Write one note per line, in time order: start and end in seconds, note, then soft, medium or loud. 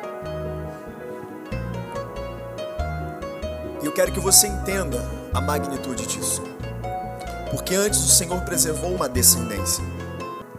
0.02 0.19 G#4 soft
0.02 0.19 A#4 soft
0.02 0.09 A#4 medium
0.02 0.19 D5 soft
0.22 0.64 D#2 medium
0.22 0.64 D#3 medium
0.22 1.06 D#5 medium
0.44 0.64 D#4 soft
0.44 0.65 F#4 soft
0.44 0.65 A#4 soft
0.65 1.00 D#4 soft
0.65 1.00 F#4 soft
0.65 1.00 A#4 soft
0.86 1.01 D#2 medium
0.86 1.29 A#3 soft
1.09 1.28 D#4 soft
1.09 1.29 F#4 soft
1.09 1.29 A#4 soft
1.29 1.47 D#4 soft
1.29 1.47 F#4 soft
1.29 1.47 A#4 soft
1.46 1.51 C#5 soft
1.51 1.79 A#1 loud
1.51 1.93 A#3 medium
1.51 1.72 C5 medium
1.73 1.93 F4 soft
1.73 1.93 A#4 soft
1.73 1.93 A#4 medium
1.73 1.93 C#5 soft
1.94 2.08 A#1 medium
1.94 2.28 F4 soft
1.94 2.28 A#4 soft
1.94 2.28 C#5 soft
1.94 2.01 C#5 medium
2.15 2.56 A#1 medium
2.15 2.57 F3 medium
2.15 2.58 C#5 medium
2.36 2.56 F4 soft
2.36 2.57 A#4 soft
2.36 2.57 C#5 medium
2.58 2.75 F4 soft
2.58 2.75 A#4 soft
2.58 2.75 C#5 soft
2.58 2.78 D#5 medium
2.78 3.06 D#2 loud
2.78 3.20 D#3 medium
2.78 3.19 F5 medium
2.99 3.20 D#4 soft
2.99 3.20 F4 soft
2.99 3.21 F#4 soft
3.21 3.35 D#2 medium
3.21 3.55 D#4 soft
3.21 3.55 F4 soft
3.21 3.56 F#4 soft
3.21 3.41 C#5 medium
3.42 3.83 D#2 medium
3.42 3.83 A#3 medium
3.42 3.82 D#5 medium
3.63 3.84 D#4 medium
3.63 3.84 F4 soft
3.63 3.84 F#4 medium
3.85 4.02 D#4 soft
3.85 4.02 F4 soft
3.85 4.02 F#4 medium
3.85 4.06 C#5 medium
4.05 4.33 C2 loud
4.05 4.46 C3 medium
4.05 4.25 D#5 loud
4.26 4.46 C4 soft
4.26 4.47 D#4 soft
4.26 4.47 A#4 medium
4.26 4.66 F#5 medium
4.47 4.62 C2 medium
4.47 4.81 C4 soft
4.47 4.82 D#4 soft
4.47 4.82 A#4 soft
4.69 5.11 C2 medium
4.69 5.10 C3 medium
4.69 4.76 F5 medium
4.90 5.10 C4 medium
4.90 5.10 D#4 soft
4.90 5.11 A#4 medium
4.90 5.30 D#5 medium
5.11 5.28 C4 soft
5.11 5.28 D#4 soft
5.11 5.29 A#4 medium
5.32 5.60 F2 medium
5.32 5.74 F3 medium
5.32 5.73 F5 loud
5.54 5.73 C4 soft
5.54 5.74 F4 soft
5.54 5.75 A4 soft
5.74 5.88 F2 medium
5.74 6.09 C4 soft
5.74 6.09 F4 soft
5.74 6.10 A4 soft
5.74 5.95 C#5 medium
5.96 6.37 F2 medium
5.96 6.38 C3 medium
5.96 6.04 C5 medium
6.06 6.12 C5 medium
6.14 6.37 C4 soft
6.14 6.20 C5 medium
6.18 6.38 F4 soft
6.18 6.38 A4 medium
6.18 6.28 C5 medium
6.30 6.36 C5 medium
6.37 6.56 C4 soft
6.37 6.56 F4 soft
6.37 6.56 A4 soft
6.37 6.43 C5 medium
6.45 6.51 C5 medium
6.60 6.87 A#1 loud
6.60 7.01 A#3 soft
6.60 6.68 C#5 medium
6.82 7.16 F3 soft
6.82 7.02 A#4 soft
6.82 7.03 C#5 medium
6.82 7.19 F#5 medium
7.03 7.17 A#1 medium
7.03 7.37 F4 soft
7.03 7.37 A#4 soft
7.03 7.38 C#5 soft
7.21 7.65 F3 medium
7.21 7.25 F#5 medium
7.25 7.66 A#1 medium
7.25 7.45 F5 medium
7.46 7.66 F4 soft
7.46 7.66 A#4 soft
7.46 7.67 C#5 medium
7.46 7.66 D#5 medium
7.67 7.84 F4 soft
7.67 7.84 A#4 soft
7.67 7.84 C#5 medium
7.67 7.87 F5 medium
7.88 8.15 C2 loud
7.88 8.29 C4 medium
7.88 7.94 F#5 medium
8.09 8.29 A#4 soft
8.09 8.29 C5 soft
8.09 8.29 D#5 medium
8.09 8.30 D#5 soft
8.30 8.44 C2 medium
8.30 8.64 A#4 soft
8.30 8.64 C5 soft
8.30 8.64 D#5 soft
8.30 8.50 F5 medium
8.51 8.92 C2 medium
8.51 8.92 C4 medium
8.51 8.59 D#5 medium
8.61 8.67 D#5 medium
8.68 8.74 D#5 medium
8.72 8.92 A#4 soft
8.72 8.92 C5 soft
8.72 8.93 D#5 soft
8.76 8.82 D#5 medium
8.83 8.89 D#5 medium
8.91 9.10 A#4 medium
8.91 9.10 C5 soft
8.91 8.97 D#5 medium
8.91 9.10 D#5 soft
8.98 9.04 D#5 medium
9.15 9.42 F2 loud
9.15 9.55 F3 medium
9.15 9.37 C5 medium
9.35 9.54 F4 medium
9.35 9.54 A4 soft
9.35 9.56 A4 medium
9.35 9.55 C5 medium
9.55 9.70 F2 medium
9.55 9.89 F4 soft
9.55 9.90 A4 soft
9.55 9.90 C5 soft
9.55 9.77 C5 medium
9.76 10.19 F2 medium
9.76 10.18 C3 medium
9.76 9.98 C5 medium
9.97 10.17 F4 soft
9.97 10.17 A4 soft
9.97 10.18 C5 medium
9.97 10.19 C#5 medium
10.18 10.36 F4 medium
10.18 10.36 A4 soft
10.18 10.36 C5 medium
10.18 10.39 C5 medium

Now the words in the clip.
E eu quero que você entenda a magnitude disso. Porque antes o Senhor preservou uma descendência.